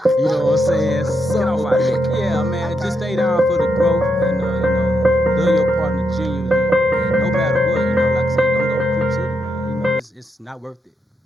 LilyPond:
<<
  \new Staff \with { instrumentName = "Harp" } { \time 4/4 \key f \phrygian \tempo 4 = 144 c''8 bes'8 c''8 des''8 c''8 bes'8 c''8 r8 | c''8 bes'8 c''8 bes'2 c''8 | c''8 bes'8 c''8 des''8 c''8 bes'8 c''8 r8 | c''8 bes'8 c''8 bes'2 c''8 |
c''8 bes'8 c''8 des''8 c''8 bes'8 c''8 r8 | c''8 bes'8 c''8 bes'2 c''8 | }
  \new Staff \with { instrumentName = "Analog synth pad" } { \clef bass \time 4/4 \key f \phrygian <f, c aes>1~ | <f, c aes>1 | <ees, bes, ges>1~ | <ees, bes, ges>1 |
<f, c aes>1~ | <f, c aes>1 | }
>>